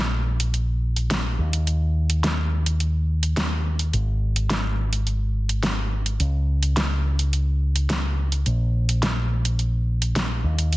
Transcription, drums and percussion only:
0.40 closed hi-hat medium
0.54 closed hi-hat soft
0.96 closed hi-hat medium
1.10 snare loud
1.10 closed hi-hat soft
1.53 closed hi-hat medium
1.67 closed hi-hat soft
2.10 closed hi-hat medium
2.24 snare loud
2.24 closed hi-hat soft
2.66 closed hi-hat medium
2.80 closed hi-hat soft
3.23 closed hi-hat medium
3.37 snare loud
3.37 closed hi-hat soft
3.79 closed hi-hat medium
3.93 closed hi-hat soft
4.36 closed hi-hat medium
4.50 snare loud
4.50 closed hi-hat soft
4.93 closed hi-hat medium
5.07 closed hi-hat soft
5.49 closed hi-hat medium
5.63 snare loud
5.63 closed hi-hat soft
6.06 closed hi-hat medium
6.20 closed hi-hat soft
6.63 closed hi-hat medium
6.77 snare loud
6.77 closed hi-hat soft
7.19 closed hi-hat medium
7.33 closed hi-hat soft
7.76 closed hi-hat medium
7.90 snare loud
7.90 closed hi-hat soft
8.32 closed hi-hat medium
8.46 closed hi-hat soft
8.89 closed hi-hat medium
9.02 snare loud
9.02 closed hi-hat soft
9.45 closed hi-hat medium
9.59 closed hi-hat soft
10.02 closed hi-hat medium
10.16 snare loud
10.16 closed hi-hat soft
10.59 closed hi-hat medium
10.73 closed hi-hat soft

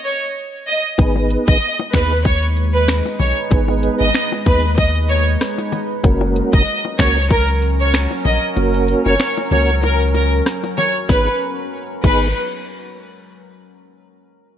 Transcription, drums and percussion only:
0.98 kick loud
0.98 closed hi-hat medium
0.98 high bongo medium
1.16 high bongo medium
1.30 closed hi-hat medium
1.48 kick loud
1.62 closed hi-hat medium
1.79 high bongo medium
1.94 finger snap loud
1.94 kick loud
1.94 snare loud
1.94 closed hi-hat medium
1.94 low bongo medium
2.25 kick loud
2.25 closed hi-hat medium
2.25 high bongo medium
2.43 closed hi-hat medium
2.57 closed hi-hat medium
2.88 finger snap loud
2.88 cross-stick loud
2.88 snare loud
2.88 closed hi-hat medium
3.05 closed hi-hat medium
3.05 high bongo medium
3.19 closed hi-hat medium
3.19 low bongo medium
3.51 kick loud
3.51 closed hi-hat medium
3.51 high bongo medium
3.68 high bongo medium
3.83 closed hi-hat medium
4.14 finger snap loud
4.14 snare loud
4.14 closed hi-hat medium
4.32 high bongo medium
4.46 kick loud
4.46 closed hi-hat medium
4.46 low bongo medium
4.78 kick loud
4.78 closed hi-hat medium
4.78 high bongo medium
4.95 closed hi-hat medium
5.09 closed hi-hat medium
5.41 cross-stick loud
5.41 snare medium
5.41 closed hi-hat medium
5.58 closed hi-hat medium
5.58 high bongo medium
5.72 closed hi-hat medium
5.72 low bongo medium
6.03 kick loud
6.03 closed hi-hat medium
6.03 high bongo medium
6.21 high bongo medium
6.36 closed hi-hat medium
6.53 kick loud
6.67 closed hi-hat medium
6.85 high bongo medium
6.99 finger snap medium
6.99 kick medium
6.99 snare loud
6.99 closed hi-hat medium
6.99 low bongo medium
7.30 kick loud
7.30 closed hi-hat medium
7.30 high bongo medium
7.48 closed hi-hat medium
7.62 closed hi-hat medium
7.94 finger snap loud
7.94 cross-stick loud
7.94 snare loud
7.94 closed hi-hat medium
8.11 closed hi-hat medium
8.11 high bongo medium
8.25 closed hi-hat medium
8.25 low bongo medium
8.56 closed hi-hat medium
8.56 high bongo medium
8.74 closed hi-hat medium
8.88 closed hi-hat medium
9.06 high bongo medium
9.20 finger snap loud
9.20 snare loud
9.20 closed hi-hat medium
9.37 closed hi-hat medium
9.37 high bongo medium
9.51 closed hi-hat medium
9.51 low bongo medium
9.83 closed hi-hat medium
9.83 high bongo medium
10.01 closed hi-hat medium
10.14 closed hi-hat medium
10.14 high bongo medium
10.46 cross-stick loud
10.46 snare medium
10.46 closed hi-hat medium
10.63 closed hi-hat medium
10.63 high bongo medium
10.78 closed hi-hat medium
10.78 low bongo medium
11.09 kick loud
11.09 snare medium
11.09 high bongo medium
12.04 kick loud
12.04 crash medium
12.04 high bongo medium

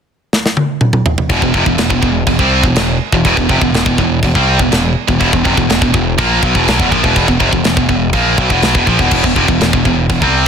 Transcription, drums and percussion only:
0.33 snare medium
0.46 snare medium
0.57 high tom medium
0.81 mid tom medium
0.93 mid tom medium
1.06 floor tom loud
1.18 floor tom loud
1.30 kick loud
1.30 china medium
1.42 kick medium
1.54 kick medium
1.66 kick medium
1.78 snare loud
1.78 china medium
1.90 kick medium
2.03 kick medium
2.27 kick medium
2.27 china medium
2.39 kick medium
2.63 kick loud
2.76 snare loud
2.76 china medium
3.12 kick medium
3.25 kick medium
3.25 china medium
3.37 kick medium
3.49 kick medium
3.61 kick medium
3.74 snare loud
3.74 china medium
3.86 kick medium
3.98 kick medium
4.23 kick loud
4.23 china medium
4.35 kick medium
4.59 kick loud
4.72 snare loud
4.72 china medium
5.08 kick medium
5.21 kick medium
5.21 china medium
5.33 kick medium
5.45 kick medium
5.58 kick medium
5.70 snare loud
5.70 china medium
5.82 kick medium
5.94 kick medium
6.18 kick loud
6.18 china medium
6.43 kick loud
6.55 kick medium
6.68 snare loud
6.68 china medium
6.80 kick loud
6.92 kick medium
7.04 kick medium
7.16 kick medium
7.16 china medium
7.28 kick medium
7.40 kick medium
7.53 kick medium
7.64 snare loud
7.64 china medium
7.77 kick medium
7.89 kick medium
8.13 kick loud
8.13 china medium
8.38 kick loud
8.50 kick medium
8.62 snare loud
8.62 china medium
8.75 kick loud
8.87 kick medium
8.99 kick medium
9.11 kick medium
9.11 crash medium
9.11 china medium
9.24 kick medium
9.36 kick medium
9.48 kick medium
9.61 snare loud
9.61 china medium
9.73 kick medium
9.85 kick medium
10.10 kick loud
10.10 china medium
10.22 kick medium

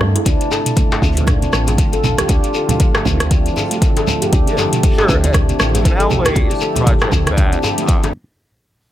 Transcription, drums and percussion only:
0.01 cross-stick medium
0.01 low conga loud
0.16 closed hi-hat soft
0.16 djembe tone medium
0.26 kick loud
0.26 closed hi-hat medium
0.26 muted conga medium
0.26 shekere medium
0.41 closed hi-hat soft
0.41 shekere soft
0.51 djembe slap medium
0.51 shekere medium
0.66 closed hi-hat soft
0.66 mid tom medium
0.66 shekere soft
0.77 kick loud
0.77 closed hi-hat medium
0.77 muted conga soft
0.77 high conga medium
0.77 shekere medium
0.92 djembe slap loud
0.92 shekere soft
1.02 kick medium
1.02 djembe tone medium
1.02 shekere medium
1.17 closed hi-hat soft
1.17 muted conga medium
1.17 high conga medium
1.17 shekere soft
1.27 kick loud
1.27 cross-stick medium
1.27 closed hi-hat medium
1.27 mid tom medium
1.27 djembe tone medium
1.27 low conga loud
1.27 shekere soft
1.42 closed hi-hat soft
1.42 high conga medium
1.42 shekere soft
1.52 cross-stick medium
1.52 muted conga soft
1.52 shekere medium
1.67 closed hi-hat soft
1.67 djembe tone medium
1.67 shekere soft
1.78 kick loud
1.78 closed hi-hat medium
1.78 shekere soft
1.93 closed hi-hat soft
1.93 muted conga medium
1.93 shekere soft
2.04 mid tom medium
2.04 high conga medium
2.04 low conga medium
2.04 shekere medium
2.18 cross-stick medium
2.18 closed hi-hat soft
2.18 low conga medium
2.18 shekere soft
2.29 kick loud
2.29 closed hi-hat medium
2.29 muted conga medium
2.29 shekere medium
2.44 closed hi-hat soft
2.44 shekere soft
2.54 shekere medium
2.69 closed hi-hat soft
2.69 mid tom medium
2.69 low conga loud
2.69 shekere soft
2.80 kick loud
2.80 closed hi-hat medium
2.80 muted conga soft
2.80 high conga medium
2.80 shekere medium
2.95 cross-stick loud
2.95 djembe slap loud
2.95 shekere soft
3.06 kick medium
3.06 low conga loud
3.06 shekere loud
3.20 cross-stick medium
3.20 closed hi-hat soft
3.20 muted conga medium
3.20 high conga loud
3.20 shekere soft
3.31 kick loud
3.31 closed hi-hat medium
3.31 high conga medium
3.31 shekere soft
3.46 closed hi-hat soft
3.46 shekere soft
3.56 muted conga soft
3.56 djembe tone medium
3.56 shekere loud
3.71 closed hi-hat soft
3.71 shekere soft
3.82 kick loud
3.82 closed hi-hat medium
3.82 shekere soft
3.97 closed hi-hat soft
3.97 djembe slap medium
3.97 muted conga soft
3.97 djembe tone medium
3.97 shekere soft
4.08 low conga loud
4.08 shekere loud
4.22 closed hi-hat soft
4.22 djembe tone medium
4.22 shekere soft
4.33 kick loud
4.33 closed hi-hat medium
4.33 muted conga soft
4.33 shekere medium
4.47 closed hi-hat soft
4.47 shekere soft
4.58 djembe slap medium
4.58 shekere loud
4.73 closed hi-hat soft
4.73 mid tom medium
4.73 shekere soft
4.83 kick loud
4.83 closed hi-hat medium
4.83 muted conga soft
4.83 high conga medium
4.83 shekere medium
4.98 djembe slap loud
4.98 shekere soft
5.09 kick medium
5.09 djembe tone medium
5.09 shekere loud
5.24 closed hi-hat soft
5.24 muted conga soft
5.24 high conga loud
5.24 shekere soft
5.34 kick loud
5.34 cross-stick medium
5.34 closed hi-hat medium
5.34 mid tom medium
5.34 djembe tone medium
5.34 low conga medium
5.34 shekere medium
5.49 closed hi-hat soft
5.49 high conga medium
5.49 shekere soft
5.59 cross-stick loud
5.59 muted conga soft
5.59 shekere medium
5.74 closed hi-hat soft
5.74 djembe tone medium
5.74 shekere soft
5.85 kick loud
5.85 closed hi-hat medium
5.85 shekere medium
6.00 closed hi-hat soft
6.00 muted conga soft
6.00 shekere soft
6.10 mid tom medium
6.10 high conga medium
6.10 low conga medium
6.10 shekere medium
6.25 cross-stick loud
6.25 closed hi-hat soft
6.25 low conga medium
6.25 shekere soft
6.35 kick loud
6.35 closed hi-hat medium
6.35 muted conga medium
6.35 shekere soft
6.50 closed hi-hat soft
6.50 shekere soft
6.61 shekere loud
6.76 closed hi-hat soft
6.76 mid tom medium
6.76 low conga medium
6.76 shekere soft
6.87 kick loud
6.87 closed hi-hat medium
6.87 muted conga soft
6.87 high conga loud
6.87 shekere medium
7.01 cross-stick loud
7.01 djembe slap loud
7.01 shekere soft
7.12 kick medium
7.12 low conga loud
7.12 shekere loud
7.27 cross-stick medium
7.27 closed hi-hat soft
7.27 muted conga soft
7.27 high conga loud
7.27 shekere soft
7.37 kick loud
7.37 closed hi-hat medium
7.37 high conga medium
7.37 shekere medium
7.53 closed hi-hat soft
7.53 shekere soft
7.62 muted conga soft
7.62 djembe tone medium
7.62 shekere loud
7.78 closed hi-hat soft
7.78 shekere soft
7.88 kick loud
7.88 closed hi-hat medium
7.88 shekere medium
8.03 closed hi-hat soft
8.03 djembe slap medium
8.03 muted conga medium
8.03 djembe tone medium
8.03 shekere soft

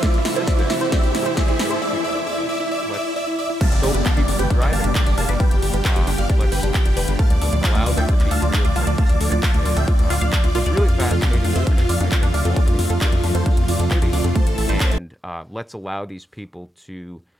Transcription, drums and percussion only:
0.03 kick loud
0.03 snare medium
0.03 closed hi-hat loud
0.14 closed hi-hat soft
0.25 snare medium
0.25 open hi-hat loud
0.36 closed hi-hat soft
0.47 kick loud
0.47 snare medium
0.47 closed hi-hat medium
0.59 closed hi-hat soft
0.70 snare medium
0.70 open hi-hat medium
0.81 closed hi-hat soft
0.92 kick loud
0.92 snare medium
0.92 closed hi-hat loud
1.04 closed hi-hat soft
1.15 snare medium
1.15 open hi-hat loud
1.26 closed hi-hat soft
1.37 kick loud
1.37 snare medium
1.37 closed hi-hat medium
1.48 closed hi-hat soft
1.59 snare medium
1.59 open hi-hat medium
1.71 closed hi-hat soft
3.61 kick loud
3.61 closed hi-hat medium
3.61 crash loud
3.72 closed hi-hat medium
3.83 open hi-hat loud
3.94 closed hi-hat medium
4.06 kick loud
4.06 clap loud
4.06 closed hi-hat medium
4.17 closed hi-hat medium
4.28 open hi-hat medium
4.39 closed hi-hat medium
4.50 kick loud
4.50 closed hi-hat medium
4.62 clap soft
4.62 closed hi-hat medium
4.73 open hi-hat loud
4.84 closed hi-hat medium
4.95 kick loud
4.95 clap loud
4.95 closed hi-hat medium
5.06 closed hi-hat medium
5.18 open hi-hat medium
5.29 closed hi-hat medium
5.40 kick loud
5.40 closed hi-hat medium
5.51 closed hi-hat medium
5.62 open hi-hat loud
5.74 closed hi-hat medium
5.85 kick loud
5.85 clap loud
5.85 closed hi-hat medium
5.96 closed hi-hat medium
6.07 open hi-hat loud
6.18 closed hi-hat medium
6.30 kick loud
6.30 closed hi-hat medium
6.41 closed hi-hat medium
6.52 open hi-hat loud
6.63 closed hi-hat medium
6.74 kick loud
6.74 clap loud
6.74 closed hi-hat medium
6.86 closed hi-hat medium
6.97 open hi-hat loud
7.08 closed hi-hat medium
7.19 kick loud
7.19 closed hi-hat medium
7.30 closed hi-hat medium
7.42 open hi-hat loud
7.53 closed hi-hat medium
7.64 kick loud
7.64 clap loud
7.64 closed hi-hat medium
7.75 closed hi-hat medium
7.86 open hi-hat medium
7.97 closed hi-hat medium
8.09 kick loud
8.09 closed hi-hat medium
8.20 clap soft
8.20 closed hi-hat medium
8.31 open hi-hat loud
8.42 closed hi-hat medium
8.53 kick loud
8.53 clap loud
8.53 closed hi-hat medium
8.65 closed hi-hat medium
8.76 open hi-hat loud
8.87 closed hi-hat medium
8.98 kick loud
8.98 closed hi-hat medium
9.09 closed hi-hat medium
9.21 open hi-hat loud
9.32 closed hi-hat medium
9.43 kick loud
9.43 clap loud
9.43 closed hi-hat medium
9.54 closed hi-hat medium
9.65 open hi-hat loud
9.77 closed hi-hat medium
9.88 kick loud
9.88 closed hi-hat medium
9.99 closed hi-hat medium
10.10 open hi-hat loud
10.21 closed hi-hat medium
10.33 kick loud
10.33 clap loud
10.33 closed hi-hat medium
10.44 closed hi-hat medium
10.55 open hi-hat medium
10.66 closed hi-hat medium
10.77 kick loud
10.77 closed hi-hat medium
10.89 closed hi-hat medium
11.00 open hi-hat loud
11.11 closed hi-hat medium
11.22 kick loud
11.22 clap loud
11.22 closed hi-hat medium
11.33 closed hi-hat medium
11.44 open hi-hat medium
11.56 closed hi-hat medium
11.67 kick loud
11.67 closed hi-hat medium
11.78 clap soft
11.78 closed hi-hat medium
11.89 open hi-hat loud
12.00 closed hi-hat medium
12.12 kick loud
12.12 clap loud
12.12 closed hi-hat medium
12.23 closed hi-hat medium
12.34 open hi-hat medium
12.45 closed hi-hat medium
12.56 kick loud
12.56 closed hi-hat medium
12.68 closed hi-hat medium
12.79 open hi-hat loud
12.90 closed hi-hat medium
13.01 kick loud
13.01 clap loud
13.01 closed hi-hat medium
13.12 closed hi-hat medium
13.24 open hi-hat medium
13.35 closed hi-hat medium
13.46 kick loud
13.46 closed hi-hat medium
13.57 closed hi-hat medium
13.68 open hi-hat loud
13.80 closed hi-hat medium
13.91 kick loud
13.91 clap loud
13.91 closed hi-hat medium
14.02 closed hi-hat medium
14.13 open hi-hat medium
14.24 closed hi-hat medium
14.36 kick loud
14.36 closed hi-hat medium
14.47 closed hi-hat medium
14.58 open hi-hat loud
14.69 closed hi-hat medium
14.80 kick loud
14.80 clap loud
14.80 closed hi-hat medium
14.92 closed hi-hat medium

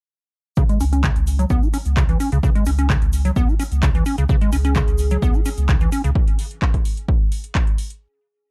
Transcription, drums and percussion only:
0.56 kick loud
0.56 shaker soft
0.69 closed hi-hat soft
0.69 shaker soft
0.80 open hi-hat loud
0.80 shaker medium
0.93 closed hi-hat medium
0.93 shaker soft
1.03 kick loud
1.03 clap loud
1.03 shaker soft
1.16 closed hi-hat medium
1.16 shaker soft
1.27 open hi-hat loud
1.27 shaker medium
1.39 closed hi-hat medium
1.39 shaker soft
1.50 kick loud
1.50 shaker medium
1.63 shaker soft
1.74 open hi-hat loud
1.74 shaker medium
1.85 closed hi-hat medium
1.85 shaker soft
1.97 kick loud
1.97 clap loud
1.97 shaker medium
2.09 closed hi-hat soft
2.09 shaker soft
2.20 open hi-hat loud
2.20 shaker medium
2.32 closed hi-hat medium
2.32 shaker soft
2.43 kick loud
2.43 shaker soft
2.55 closed hi-hat soft
2.55 shaker soft
2.66 open hi-hat loud
2.66 shaker medium
2.78 closed hi-hat medium
2.78 shaker soft
2.90 kick loud
2.90 clap loud
2.90 shaker soft
3.02 closed hi-hat soft
3.02 shaker soft
3.13 open hi-hat loud
3.13 shaker medium
3.25 closed hi-hat medium
3.25 shaker soft
3.36 kick loud
3.36 shaker medium
3.49 shaker soft
3.59 open hi-hat loud
3.59 shaker medium
3.72 closed hi-hat medium
3.72 shaker soft
3.83 kick loud
3.83 clap loud
3.83 shaker medium
3.95 closed hi-hat soft
3.95 shaker soft
4.06 open hi-hat loud
4.06 shaker medium
4.18 closed hi-hat medium
4.18 shaker soft
4.29 kick loud
4.29 shaker medium
4.41 closed hi-hat soft
4.41 shaker soft
4.52 open hi-hat loud
4.52 shaker medium
4.64 closed hi-hat medium
4.64 shaker soft
4.75 kick loud
4.75 clap loud
4.75 shaker medium
4.88 closed hi-hat soft
4.88 shaker soft
4.98 open hi-hat loud
4.98 shaker medium
5.10 closed hi-hat medium
5.10 shaker soft
5.22 kick loud
5.22 shaker medium
5.34 shaker soft
5.45 open hi-hat loud
5.45 shaker medium
5.57 closed hi-hat medium
5.57 shaker soft
5.68 kick loud
5.68 clap loud
5.68 shaker medium
5.80 closed hi-hat soft
5.80 shaker soft
5.92 open hi-hat loud
5.92 shaker loud
6.04 closed hi-hat medium
6.04 shaker soft
6.15 kick loud
6.28 closed hi-hat soft
6.39 open hi-hat loud
6.51 closed hi-hat medium
6.62 kick loud
6.62 clap loud
6.74 kick medium
6.74 closed hi-hat soft
6.85 open hi-hat loud
6.97 closed hi-hat medium
7.08 kick loud
7.32 open hi-hat loud
7.44 closed hi-hat medium
7.55 kick loud
7.55 clap loud
7.67 closed hi-hat soft
7.78 open hi-hat loud
7.90 closed hi-hat medium

